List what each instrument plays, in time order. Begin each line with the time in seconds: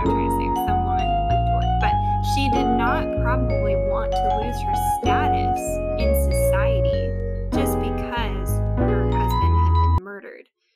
0.02 analog synth bass F#1, upright piano F3 A3 C#4, vibraphone A#5
0.06 upright piano A#3 G#4
0.54 analog synth bass F1, vibraphone F#5
0.67 analog synth bass F1
0.98 analog synth bass G#1, vibraphone F5
1.29 analog synth bass A#1, vibraphone F5
1.62 vibraphone F#5
1.81 vibraphone G#5
1.92 analog synth bass G1
2.24 vibraphone G#5
2.52 analog synth bass F#1, upright piano F3 A#3 C#4, vibraphone F#5
2.56 upright piano G#4
2.87 vibraphone D#5
3.04 analog synth bass A#1
3.17 analog synth bass A#1
3.48 analog synth bass G#1, vibraphone C#5
3.79 analog synth bass F#1
4.12 vibraphone F#5
4.30 vibraphone G#5
4.42 analog synth bass F1, upright piano G#5
4.73 upright piano F#5, vibraphone G#5
4.91 analog synth bass F1
5.03 analog synth bass F#1, upright piano F3 A#3 C#4, vibraphone F#5
5.07 upright piano G#4
5.54 analog synth bass F1, vibraphone D#5
5.67 analog synth bass F1
5.98 analog synth bass C#2, vibraphone C#5
6.29 analog synth bass A#1, vibraphone C#5
6.92 analog synth bass F#1, vibraphone A#4
7.52 analog synth bass F1, upright piano B3 D#4 G4
7.56 upright piano G#4
8.04 analog synth bass G1
8.17 analog synth bass G1
8.48 analog synth bass G#1
8.77 analog synth bass A#1, upright piano B3 D4 F4
8.81 upright piano G4
8.88 upright piano G#4
9.12 vibraphone A#5
9.30 vibraphone B5
9.42 analog synth bass E2
9.75 vibraphone B5